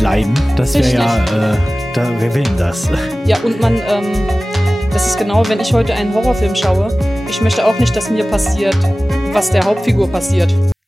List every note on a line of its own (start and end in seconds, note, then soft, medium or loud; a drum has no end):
0.00 0.37 C3 medium
0.00 0.48 G#3 loud
0.00 1.53 C4 medium
0.00 0.25 D#4 loud
0.00 2.80 F4 medium
0.11 0.20 G#1 loud
0.11 0.18 C#5 medium
0.11 low woodblock medium
0.11 shaker soft
0.22 0.41 F3 medium
0.22 0.64 C#4 loud
0.22 shaker medium
0.37 0.56 C#2 loud
0.37 0.63 C3 medium
0.37 0.49 C#5 loud
0.37 clap medium
0.37 shaker soft
0.49 1.26 G#3 loud
0.49 low woodblock medium
0.49 shaker medium
0.64 0.72 G#1 medium
0.64 0.74 C3 medium
0.64 shaker medium
0.74 1.00 C3 medium
0.74 1.03 C4 loud
0.74 0.83 C#5 medium
0.74 kick loud
0.74 shaker medium
0.90 1.06 F3 loud
0.90 shaker soft
1.00 1.15 C3 medium
1.00 1.28 F4 loud
1.00 1.15 C#5 loud
1.00 low woodblock medium
1.00 shaker loud
1.16 1.24 C#2 loud
1.16 1.93 C3 loud
1.16 shaker medium
1.27 2.04 G#3 loud
1.27 1.54 D#4 medium
1.27 clap medium
1.27 shaker medium
1.42 1.48 C#5 medium
1.42 low woodblock medium
1.42 shaker soft
1.52 1.64 F2 loud
1.52 2.58 C4 medium
1.52 2.57 F4 loud
1.52 kick loud
1.52 shaker medium
1.66 1.78 C#5 loud
1.66 kick medium
1.66 shaker soft
1.79 1.97 F3 medium
1.79 shaker medium
1.93 2.89 C3 medium
1.93 shaker soft
2.04 2.19 G#3 medium
2.04 2.19 G#5 medium
2.04 shaker medium
2.19 2.31 G#3 medium
2.19 shaker soft
2.30 2.89 G#3 medium
2.30 2.45 C#5 medium
2.30 shaker medium
2.46 2.71 F3 loud
2.46 kick loud
2.46 clap medium
2.46 shaker soft
2.54 2.68 F2 medium
2.54 2.71 C#5 medium
2.54 shaker soft
2.58 5.58 C4 medium
2.58 shaker medium
2.63 shaker soft
2.72 2.89 F3 medium
2.72 2.83 C#6 medium
2.72 shaker medium
2.83 3.09 A#2 medium
2.83 10.72 F#3 medium
2.83 10.72 A#3 medium
2.83 3.13 D#4 loud
2.83 10.72 G#4 medium
2.83 kick loud
2.83 shaker medium
2.98 3.87 F#3 loud
2.98 3.09 C#5 loud
2.98 shaker soft
3.10 3.23 A#2 medium
3.10 3.63 C#4 medium
3.10 shaker medium
3.24 3.33 F#2 loud
3.24 4.02 A#2 loud
3.24 shaker soft
3.35 4.13 G#3 loud
3.35 3.50 G#4 medium
3.35 clap medium
3.35 shaker medium
3.51 shaker soft
3.62 3.73 A#2 loud
3.62 5.17 A#3 medium
3.62 3.91 F4 loud
3.62 3.76 C#5 loud
3.62 kick medium
3.62 shaker loud
3.77 shaker soft
3.88 4.53 F#3 medium
3.88 4.42 F#4 loud
3.88 shaker medium
4.03 4.27 A#2 medium
4.03 4.14 G#4 medium
4.03 shaker soft
4.14 4.25 F#1 loud
4.14 4.90 G#3 loud
4.14 shaker medium
4.28 4.37 C#2 loud
4.28 4.38 A#2 medium
4.28 4.40 C#5 loud
4.28 low woodblock medium
4.28 shaker medium
4.40 4.64 A#2 medium
4.40 4.81 G#4 loud
4.40 shaker medium
4.54 4.73 F#2 loud
4.54 5.43 F#3 loud
4.54 clap medium
4.54 shaker soft
4.66 4.79 A#2 medium
4.66 4.80 G#4 medium
4.66 low woodblock medium
4.66 shaker medium
4.80 4.89 C#2 medium
4.80 5.58 A#2 loud
4.80 shaker soft
4.91 5.69 G#3 loud
4.91 5.19 F#4 loud
4.91 5.06 C#5 loud
4.91 kick loud
4.91 shaker medium
5.07 shaker soft
5.17 6.74 A#3 medium
5.17 5.47 D#4 loud
5.17 low woodblock medium
5.17 shaker medium
5.33 5.41 F#2 loud
5.33 5.44 G#4 medium
5.33 shaker soft
5.44 6.09 F#3 medium
5.44 5.87 C#4 medium
5.44 clap medium
5.44 shaker medium
5.59 5.83 A#2 medium
5.59 5.70 C#5 loud
5.59 low woodblock medium
5.59 shaker soft
5.70 5.81 A#2 loud
5.70 6.47 G#3 loud
5.70 kick loud
5.70 shaker loud
5.84 5.95 A#2 medium
5.84 5.98 F4 loud
5.84 kick medium
5.84 shaker medium
5.96 6.21 A#2 medium
5.96 6.75 F#4 medium
5.96 6.11 G#4 medium
5.96 shaker medium
6.10 6.99 F#3 medium
6.10 shaker soft
6.22 6.34 F#1 loud
6.22 6.36 A#2 medium
6.22 6.37 C#5 loud
6.22 shaker medium
6.37 6.46 C#2 medium
6.37 7.14 A#2 loud
6.37 shaker soft
6.40 shaker soft
6.42 shaker soft
6.45 shaker soft
6.47 7.26 G#3 loud
6.47 shaker soft
6.49 shaker medium
6.63 6.82 F#2 loud
6.63 6.74 G#4 medium
6.63 kick loud
6.63 clap medium
6.63 shaker soft
6.74 8.31 A#3 medium
6.74 shaker medium
6.89 6.98 C#2 medium
6.89 7.00 C#5 loud
6.89 shaker medium
7.00 7.66 F#3 medium
7.00 7.28 C#4 loud
7.00 kick loud
7.00 shaker medium
7.16 7.40 A#2 medium
7.16 shaker soft
7.26 8.04 G#3 loud
7.26 8.06 F4 loud
7.26 7.41 G#4 medium
7.26 shaker medium
7.42 7.50 F#2 loud
7.42 7.52 A#2 medium
7.42 shaker soft
7.53 7.78 A#2 medium
7.53 7.67 C#5 loud
7.53 clap medium
7.53 shaker medium
7.67 8.57 F#3 loud
7.67 shaker soft
7.79 7.92 A#2 medium
7.79 7.90 A#2 loud
7.79 kick medium
7.79 shaker loud
7.93 8.71 A#2 loud
7.93 8.05 G#4 medium
7.93 shaker medium
8.05 8.83 G#3 loud
8.05 8.56 D#4 loud
8.05 shaker soft
8.20 8.31 C#5 loud
8.20 shaker soft
8.31 8.42 F#1 loud
8.31 9.88 A#3 medium
8.31 shaker medium
8.46 8.55 C#2 loud
8.46 low woodblock medium
8.46 shaker soft
8.57 9.23 F#3 medium
8.57 8.95 C#4 medium
8.57 8.72 G#4 medium
8.57 shaker medium
8.72 8.91 F#2 loud
8.72 8.97 A#2 medium
8.72 clap medium
8.72 shaker soft
8.84 9.61 G#3 loud
8.84 8.98 C#5 loud
8.84 low woodblock medium
8.84 shaker medium
8.98 9.07 C#2 medium
8.98 9.09 A#2 medium
8.98 shaker medium
9.10 9.35 A#2 medium
9.10 9.38 C#4 loud
9.10 kick loud
9.10 shaker medium
9.24 10.13 F#3 loud
9.24 9.35 G#4 medium
9.24 shaker soft
9.36 9.50 A#2 medium
9.36 9.65 F#4 loud
9.36 low woodblock medium
9.36 shaker medium
9.51 9.59 F#2 loud
9.51 10.28 A#2 loud
9.51 9.61 C#5 loud
9.51 shaker medium
9.62 10.39 G#3 loud
9.62 9.91 A#3 medium
9.62 clap medium
9.62 shaker medium
9.77 low woodblock medium
9.77 shaker soft
9.88 9.99 A#2 loud
9.88 10.72 A#3 medium
9.88 10.08 C4 medium
9.88 10.02 G#4 medium
9.88 kick loud
9.88 shaker medium
10.02 kick medium
10.02 shaker soft
10.09 10.16 D#4 medium
10.13 10.65 F#3 medium
10.13 10.67 C#4 medium
10.13 10.28 C#5 loud
10.13 shaker medium
10.29 10.72 F#2 medium
10.29 10.72 A#2 medium
10.29 shaker soft
10.40 10.72 G#3 medium
10.40 shaker medium
10.55 10.72 C#4 medium
10.55 10.66 G#4 medium
10.55 shaker soft
10.63 shaker soft
10.67 10.72 F#3 medium
10.67 shaker medium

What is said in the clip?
leiden. Das wäre ja, äh, da, wer will denn das? Ja, und man, ähm, das ist genau, wenn ich heute einen Horrorfilm schaue, ich möchte auch nicht, dass mir passiert, was der Hauptfigur passiert.